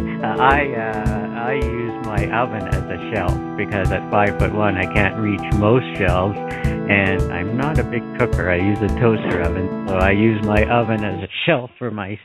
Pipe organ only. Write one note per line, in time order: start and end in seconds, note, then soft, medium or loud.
0.00 2.12 C#3 medium
0.00 2.12 A3 medium
0.00 2.12 E4 medium
2.16 6.60 E3 medium
2.16 6.60 B3 soft
2.16 6.60 G4 medium
6.62 11.06 C#3 soft
6.62 11.06 A3 soft
6.62 11.06 E4 medium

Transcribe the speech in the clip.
Uh, I uh, I use my oven as a shelf because at five foot one I can't reach most shelves, and I'm not a big cooker. I use a toaster oven, so I use my oven as a shelf for my